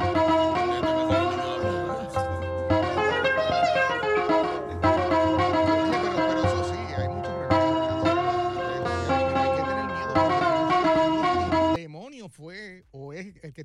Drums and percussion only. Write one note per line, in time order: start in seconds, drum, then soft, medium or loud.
0.03 tabla tin medium
0.03 tabla ge medium
0.57 tabla te medium
0.69 tabla te soft
0.83 tabla ke medium
0.96 tabla te medium
1.10 tabla tin medium
1.10 tabla ge medium
1.63 tabla tin medium
1.63 tabla ge medium
1.89 tabla na medium
2.16 tabla na medium
2.16 tabla ge medium
2.70 tabla tin medium
2.70 tabla ge medium
2.97 tabla na medium
3.23 tabla te medium
3.37 tabla te medium
3.50 tabla ke medium
3.64 tabla te medium
3.77 tabla tin medium
4.30 tabla tin medium
4.84 tabla na medium
4.84 tabla ge medium
5.10 tabla te medium
5.24 tabla ge soft
5.37 tabla na medium
5.37 tabla ge medium
5.63 tabla ge soft
5.90 tabla te medium
6.03 tabla te medium
6.16 tabla ke medium
6.30 tabla te soft
6.43 tabla tin medium
6.43 tabla ge medium
6.97 tabla tin medium
6.97 tabla ge medium
7.50 tabla na medium
7.50 tabla ge medium
7.77 tabla te medium
7.89 tabla ge soft
8.02 tabla tin medium
8.02 tabla ge medium
8.56 tabla te medium
8.69 tabla te medium
8.83 tabla ke medium
8.96 tabla te medium
9.09 tabla tin medium
9.62 tabla tin medium
10.16 tabla na medium
10.16 tabla ge medium
10.69 tabla te medium
10.82 tabla te medium
10.96 tabla ke medium
11.09 tabla te medium
11.22 tabla te medium
11.35 tabla te medium
11.48 tabla ke medium
11.61 tabla te medium